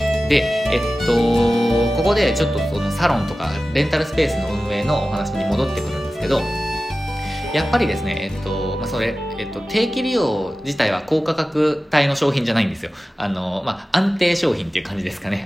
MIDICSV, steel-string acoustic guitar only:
0, 0, Header, 1, 2, 480
1, 0, Start_track
1, 0, Key_signature, 1, "major"
1, 0, Tempo, 347222
1, 1865, Time_signature, 4, 2, 24, 8
1, 20388, End_track
2, 0, Start_track
2, 0, Title_t, "Steel-string acoustic guitar"
2, 0, Program_c, 0, 25
2, 0, Note_on_c, 0, 50, 74
2, 0, Note_on_c, 0, 69, 75
2, 171, Note_off_c, 0, 69, 0
2, 188, Note_on_c, 0, 69, 78
2, 376, Note_off_c, 0, 50, 0
2, 420, Note_on_c, 0, 54, 64
2, 855, Note_off_c, 0, 54, 0
2, 890, Note_off_c, 0, 69, 0
2, 898, Note_on_c, 0, 45, 70
2, 907, Note_on_c, 0, 69, 84
2, 1128, Note_off_c, 0, 69, 0
2, 1145, Note_on_c, 0, 69, 79
2, 1333, Note_off_c, 0, 45, 0
2, 1381, Note_on_c, 0, 54, 69
2, 1639, Note_on_c, 0, 62, 67
2, 1814, Note_off_c, 0, 54, 0
2, 1835, Note_off_c, 0, 69, 0
2, 1854, Note_on_c, 0, 43, 80
2, 1870, Note_on_c, 0, 55, 66
2, 1871, Note_off_c, 0, 62, 0
2, 1877, Note_on_c, 0, 59, 72
2, 1887, Note_on_c, 0, 62, 65
2, 1895, Note_on_c, 0, 71, 80
2, 2103, Note_off_c, 0, 62, 0
2, 2120, Note_on_c, 0, 62, 61
2, 2290, Note_off_c, 0, 43, 0
2, 2332, Note_off_c, 0, 55, 0
2, 2348, Note_on_c, 0, 55, 68
2, 2777, Note_off_c, 0, 55, 0
2, 2820, Note_off_c, 0, 71, 0
2, 2824, Note_on_c, 0, 50, 73
2, 2837, Note_on_c, 0, 71, 70
2, 3065, Note_off_c, 0, 62, 0
2, 3081, Note_on_c, 0, 62, 67
2, 3254, Note_off_c, 0, 50, 0
2, 3303, Note_on_c, 0, 55, 76
2, 3548, Note_off_c, 0, 59, 0
2, 3564, Note_on_c, 0, 59, 57
2, 3734, Note_off_c, 0, 55, 0
2, 3759, Note_off_c, 0, 71, 0
2, 3764, Note_off_c, 0, 59, 0
2, 3781, Note_off_c, 0, 62, 0
2, 3789, Note_on_c, 0, 43, 63
2, 3797, Note_on_c, 0, 62, 55
2, 4039, Note_on_c, 0, 71, 57
2, 4217, Note_off_c, 0, 43, 0
2, 4282, Note_on_c, 0, 55, 56
2, 4534, Note_on_c, 0, 59, 56
2, 4703, Note_off_c, 0, 55, 0
2, 4749, Note_off_c, 0, 62, 0
2, 4750, Note_on_c, 0, 50, 61
2, 4762, Note_on_c, 0, 62, 61
2, 5177, Note_off_c, 0, 50, 0
2, 5223, Note_on_c, 0, 55, 67
2, 5467, Note_off_c, 0, 62, 0
2, 5484, Note_on_c, 0, 62, 57
2, 5653, Note_off_c, 0, 55, 0
2, 5680, Note_off_c, 0, 71, 0
2, 5688, Note_off_c, 0, 59, 0
2, 5705, Note_on_c, 0, 48, 62
2, 5706, Note_off_c, 0, 62, 0
2, 5712, Note_on_c, 0, 64, 59
2, 5946, Note_on_c, 0, 67, 66
2, 6135, Note_off_c, 0, 48, 0
2, 6183, Note_on_c, 0, 55, 56
2, 6435, Note_on_c, 0, 60, 53
2, 6614, Note_off_c, 0, 55, 0
2, 6655, Note_off_c, 0, 67, 0
2, 6666, Note_on_c, 0, 43, 71
2, 6676, Note_on_c, 0, 67, 68
2, 7097, Note_off_c, 0, 43, 0
2, 7140, Note_on_c, 0, 55, 64
2, 7373, Note_off_c, 0, 64, 0
2, 7390, Note_on_c, 0, 64, 53
2, 7573, Note_off_c, 0, 55, 0
2, 7597, Note_off_c, 0, 64, 0
2, 7599, Note_off_c, 0, 60, 0
2, 7627, Note_off_c, 0, 67, 0
2, 7627, Note_on_c, 0, 50, 69
2, 7637, Note_on_c, 0, 66, 60
2, 7860, Note_on_c, 0, 67, 63
2, 7975, Note_off_c, 0, 67, 0
2, 7975, Note_on_c, 0, 69, 50
2, 8056, Note_off_c, 0, 50, 0
2, 8106, Note_on_c, 0, 54, 55
2, 8357, Note_on_c, 0, 62, 63
2, 8536, Note_off_c, 0, 54, 0
2, 8579, Note_off_c, 0, 69, 0
2, 8591, Note_on_c, 0, 45, 64
2, 8597, Note_on_c, 0, 69, 63
2, 9019, Note_off_c, 0, 45, 0
2, 9058, Note_on_c, 0, 54, 65
2, 9290, Note_off_c, 0, 66, 0
2, 9306, Note_on_c, 0, 66, 52
2, 9492, Note_off_c, 0, 54, 0
2, 9516, Note_off_c, 0, 66, 0
2, 9521, Note_off_c, 0, 69, 0
2, 9545, Note_on_c, 0, 43, 62
2, 9553, Note_off_c, 0, 62, 0
2, 9553, Note_on_c, 0, 62, 55
2, 9784, Note_on_c, 0, 71, 64
2, 9976, Note_off_c, 0, 43, 0
2, 10021, Note_on_c, 0, 55, 59
2, 10276, Note_on_c, 0, 59, 50
2, 10454, Note_off_c, 0, 55, 0
2, 10493, Note_off_c, 0, 71, 0
2, 10502, Note_on_c, 0, 50, 59
2, 10514, Note_on_c, 0, 71, 58
2, 10936, Note_off_c, 0, 50, 0
2, 10985, Note_on_c, 0, 55, 64
2, 11229, Note_off_c, 0, 62, 0
2, 11245, Note_on_c, 0, 62, 53
2, 11417, Note_off_c, 0, 55, 0
2, 11439, Note_off_c, 0, 71, 0
2, 11442, Note_off_c, 0, 59, 0
2, 11461, Note_on_c, 0, 43, 54
2, 11492, Note_on_c, 0, 55, 58
2, 11515, Note_on_c, 0, 59, 53
2, 11525, Note_off_c, 0, 62, 0
2, 11542, Note_on_c, 0, 62, 52
2, 11569, Note_on_c, 0, 71, 55
2, 17380, Note_off_c, 0, 43, 0
2, 17395, Note_off_c, 0, 55, 0
2, 17406, Note_off_c, 0, 59, 0
2, 17420, Note_off_c, 0, 62, 0
2, 17433, Note_off_c, 0, 71, 0
2, 20388, End_track
0, 0, End_of_file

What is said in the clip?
で、えっと、ここでちょっとそのサロンとかレンタルスペースの運営のお話に戻ってくるんですけど、やっぱりですね、えっと、まあ、それ、えっと、定期利用自体は高価格帯の商品じゃないんですよ。あの、まあ、安定商品っていう感じですかね。